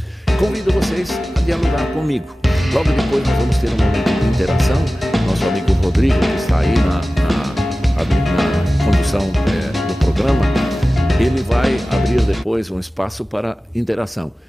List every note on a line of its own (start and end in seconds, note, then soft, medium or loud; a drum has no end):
0.27 0.48 C4 medium
0.27 0.42 G4 medium
0.27 0.41 A4 medium
0.27 0.41 D#5 medium
0.27 kick loud
0.27 closed hi-hat medium
0.42 muted hollow-body jazz guitar stroke soft
0.42 closed hi-hat medium
0.54 muted hollow-body jazz guitar stroke soft
0.54 closed hi-hat medium
0.69 0.81 C4 soft
0.69 0.81 G4 soft
0.69 0.81 A4 soft
0.69 0.81 D#5 soft
0.69 kick medium
0.69 closed hi-hat medium
0.82 muted hollow-body jazz guitar stroke soft
0.82 snare medium
0.96 closed hi-hat soft
1.09 1.26 C4 medium
1.09 1.23 G4 medium
1.09 1.22 A4 medium
1.09 1.23 F5 medium
1.09 closed hi-hat medium
1.24 muted hollow-body jazz guitar stroke soft
1.24 closed hi-hat soft
1.36 muted hollow-body jazz guitar stroke soft
1.36 kick medium
1.36 closed hi-hat medium
1.51 muted hollow-body jazz guitar stroke soft
1.51 snare soft
1.51 closed hi-hat soft
1.63 1.78 C4 medium
1.63 1.77 G4 medium
1.63 1.77 A4 medium
1.63 1.77 F5 medium
1.63 kick medium
1.63 closed hi-hat medium
1.78 1.91 C4 medium
1.78 1.90 G4 medium
1.78 1.90 A4 medium
1.78 1.90 D#5 medium
1.78 closed hi-hat soft
2.44 2.66 F1 loud
2.44 2.65 C4 medium
2.44 2.59 G4 medium
2.44 2.58 A4 medium
2.44 2.58 D#5 medium
2.44 kick loud
2.44 crash loud
2.59 muted hollow-body jazz guitar stroke soft
2.59 closed hi-hat medium
2.71 muted hollow-body jazz guitar stroke soft
2.71 closed hi-hat medium
2.85 2.98 C4 medium
2.85 2.99 G4 medium
2.85 2.99 A4 medium
2.85 2.99 D#5 medium
2.85 muted fingered electric bass stroke soft
2.85 kick medium
2.85 closed hi-hat medium
2.99 muted hollow-body jazz guitar stroke soft
2.99 snare loud
3.12 snare soft
3.12 closed hi-hat medium
3.25 3.47 C2 medium
3.25 3.42 C4 medium
3.25 3.40 G4 medium
3.25 3.40 A4 medium
3.25 3.40 F5 medium
3.25 closed hi-hat medium
3.40 muted hollow-body jazz guitar stroke soft
3.40 closed hi-hat medium
3.52 muted hollow-body jazz guitar stroke soft
3.52 kick medium
3.52 closed hi-hat medium
3.66 muted fingered electric bass stroke soft
3.66 muted hollow-body jazz guitar stroke soft
3.66 snare soft
3.66 closed hi-hat soft
3.78 3.91 F1 medium
3.78 3.94 C4 medium
3.78 3.94 G4 medium
3.78 3.94 A4 medium
3.78 3.94 F5 medium
3.78 kick medium
3.78 closed hi-hat medium
3.94 4.05 C4 medium
3.94 4.05 G4 medium
3.94 4.06 A4 medium
3.94 4.06 D#5 medium
3.94 closed hi-hat soft
4.06 4.27 C4 medium
4.06 4.27 G4 medium
4.06 4.28 A4 medium
4.06 4.28 D#5 medium
4.06 snare loud
4.21 4.31 C2 medium
4.21 closed hi-hat medium
4.33 4.45 D#1 medium
4.33 muted hollow-body jazz guitar stroke soft
4.33 open hi-hat medium
4.47 4.58 E1 medium
4.47 4.59 C4 medium
4.47 4.59 G4 soft
4.47 4.59 A4 medium
4.47 4.61 F5 medium
4.47 closed hi-hat soft
4.60 4.82 F1 loud
4.60 4.81 C4 medium
4.60 4.75 G4 medium
4.60 4.74 A4 loud
4.60 4.74 D#5 medium
4.60 kick loud
4.60 closed hi-hat medium
4.74 muted hollow-body jazz guitar stroke medium
4.74 closed hi-hat medium
4.87 muted hollow-body jazz guitar stroke soft
4.87 closed hi-hat medium
5.01 5.13 C4 medium
5.01 5.13 G4 soft
5.01 5.13 A4 medium
5.01 5.13 D#5 medium
5.01 muted fingered electric bass stroke soft
5.01 closed hi-hat medium
5.14 5.37 A1 medium
5.14 muted hollow-body jazz guitar stroke soft
5.14 snare loud
5.28 snare soft
5.28 closed hi-hat medium
5.41 5.58 C4 medium
5.41 5.56 G4 medium
5.41 5.55 A4 medium
5.41 5.55 F5 medium
5.41 closed hi-hat medium
5.55 muted hollow-body jazz guitar stroke soft
5.55 closed hi-hat medium
5.68 5.80 F1 loud
5.68 muted hollow-body jazz guitar stroke soft
5.68 kick loud
5.68 closed hi-hat medium
5.83 muted hollow-body jazz guitar stroke soft
5.83 closed hi-hat medium
5.95 6.07 F2 medium
5.95 kick medium
5.95 closed hi-hat medium
6.09 6.21 C4 medium
6.09 6.22 G4 medium
6.09 6.22 A4 medium
6.09 6.23 D#5 loud
6.09 kick loud
6.09 closed hi-hat medium
6.22 6.43 C4 medium
6.22 6.44 G4 medium
6.22 6.44 A4 medium
6.22 6.44 D#5 medium
6.22 snare loud
6.37 closed hi-hat medium
6.49 6.64 C2 loud
6.49 muted hollow-body jazz guitar stroke soft
6.49 kick loud
6.49 open hi-hat medium
6.63 6.74 D2 medium
6.63 6.75 C4 medium
6.63 6.76 G4 medium
6.63 6.76 A4 medium
6.63 6.76 F5 medium
6.63 closed hi-hat medium
6.75 6.98 D#2 loud
6.75 6.97 C#4 medium
6.75 6.90 F4 medium
6.75 6.89 G#4 loud
6.75 6.89 D#5 loud
6.75 kick loud
6.75 closed hi-hat medium
6.90 muted hollow-body jazz guitar stroke soft
6.90 closed hi-hat medium
7.02 muted hollow-body jazz guitar stroke soft
7.02 closed hi-hat medium
7.17 7.28 C#4 soft
7.17 7.28 F4 medium
7.17 7.29 G#4 medium
7.17 7.29 D#5 medium
7.17 muted fingered electric bass stroke soft
7.17 kick medium
7.17 closed hi-hat medium
7.29 muted hollow-body jazz guitar stroke soft
7.29 snare loud
7.44 closed hi-hat medium
7.57 7.80 G#2 medium
7.57 7.74 C#4 medium
7.57 7.70 F4 medium
7.57 7.70 G#4 medium
7.57 7.70 F5 medium
7.57 closed hi-hat medium
7.71 muted hollow-body jazz guitar stroke soft
7.71 closed hi-hat medium
7.83 muted hollow-body jazz guitar stroke soft
7.83 kick loud
7.83 closed hi-hat medium
7.98 muted hollow-body jazz guitar stroke soft
7.98 muted fingered electric bass stroke soft
7.98 snare soft
7.98 closed hi-hat medium
8.10 8.23 C#2 medium
8.10 8.26 C#4 medium
8.10 8.25 F4 medium
8.10 8.25 G#4 medium
8.10 8.25 F5 medium
8.10 kick medium
8.10 closed hi-hat medium
8.26 8.37 C#4 medium
8.26 8.38 F4 medium
8.26 8.38 G#4 medium
8.26 8.38 D#5 medium
8.26 closed hi-hat medium
8.38 8.60 C#4 medium
8.38 8.60 F4 medium
8.38 8.60 G#4 medium
8.38 8.60 D#5 medium
8.38 snare loud
8.53 8.64 F2 medium
8.53 closed hi-hat medium
8.65 8.81 C#2 medium
8.65 muted hollow-body jazz guitar stroke soft
8.65 open hi-hat medium
8.80 8.93 D2 medium
8.80 8.92 C#4 soft
8.80 8.92 F4 medium
8.80 8.92 G#4 medium
8.80 8.94 F5 medium
8.80 closed hi-hat soft
8.93 9.15 D#2 medium
8.93 9.14 C#4 medium
8.93 9.07 F4 medium
8.93 9.07 G#4 medium
8.93 9.06 D#5 medium
8.93 kick loud
8.93 closed hi-hat medium
9.08 muted hollow-body jazz guitar stroke medium
9.08 closed hi-hat medium
9.20 muted hollow-body jazz guitar stroke soft
9.20 closed hi-hat medium
9.34 9.46 C#4 soft
9.34 9.46 F4 soft
9.34 9.47 G#4 medium
9.34 9.47 D#5 medium
9.34 muted fingered electric bass stroke soft
9.34 kick medium
9.34 closed hi-hat medium
9.47 9.70 G#2 medium
9.47 muted hollow-body jazz guitar stroke soft
9.47 snare loud
9.61 closed hi-hat medium
9.74 9.91 C#4 medium
9.74 9.89 F4 medium
9.74 9.89 G#4 medium
9.74 9.89 F5 medium
9.74 closed hi-hat medium
9.89 muted hollow-body jazz guitar stroke soft
9.89 closed hi-hat medium
10.01 10.13 D#2 medium
10.01 muted hollow-body jazz guitar stroke soft
10.01 kick loud
10.01 closed hi-hat loud
10.15 muted hollow-body jazz guitar stroke soft
10.15 snare soft
10.15 closed hi-hat medium
10.27 10.41 D#3 medium
10.27 10.42 C#4 medium
10.27 10.42 F4 medium
10.27 10.42 G#4 medium
10.27 10.42 F5 medium
10.27 kick medium
10.27 closed hi-hat medium
10.42 10.54 C#4 medium
10.42 10.54 F4 medium
10.42 10.54 G#4 medium
10.42 10.55 D#5 medium
10.42 kick loud
10.42 closed hi-hat soft
10.55 10.76 C#4 medium
10.55 10.77 F4 medium
10.55 10.77 G#4 medium
10.55 10.77 D#5 medium
10.55 snare loud
10.71 closed hi-hat medium
10.82 10.95 C3 medium
10.82 muted hollow-body jazz guitar stroke soft
10.82 kick loud
10.82 open hi-hat medium
10.96 11.08 E2 medium
10.96 11.09 C#4 soft
10.96 11.09 F4 medium
10.96 11.10 G#4 medium
10.96 11.10 F5 medium
10.96 closed hi-hat medium
11.09 11.32 F1 loud
11.09 11.31 C4 medium
11.09 11.24 G4 medium
11.09 11.24 A4 medium
11.09 11.23 D#5 medium
11.09 kick loud
11.09 closed hi-hat medium
11.24 muted hollow-body jazz guitar stroke soft
11.24 closed hi-hat medium
11.37 muted hollow-body jazz guitar stroke soft
11.37 closed hi-hat medium
11.51 11.64 C4 soft
11.51 11.64 G4 soft
11.51 11.65 A4 medium
11.51 11.65 D#5 soft
11.51 muted fingered electric bass stroke soft
11.51 kick loud
11.51 closed hi-hat medium
11.64 muted hollow-body jazz guitar stroke soft
11.64 snare loud
11.78 closed hi-hat medium
11.91 12.14 C2 medium
11.91 12.08 C4 medium
11.91 12.05 G4 medium
11.91 12.05 A4 medium
11.91 12.05 F5 medium
11.91 closed hi-hat medium
12.05 muted hollow-body jazz guitar stroke soft
12.05 closed hi-hat medium
12.18 muted hollow-body jazz guitar stroke soft
12.18 kick loud
12.18 closed hi-hat loud
12.33 muted hollow-body jazz guitar stroke soft
12.33 muted fingered electric bass stroke soft
12.33 snare soft
12.33 closed hi-hat medium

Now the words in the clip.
Convido vocês a dialogar comigo. Logo depois nós vamos ter um momento de interação. Nosso amigo Rodrigo, que está aí na, na, na condução é, do programa, ele vai abrir depois um espaço para interação.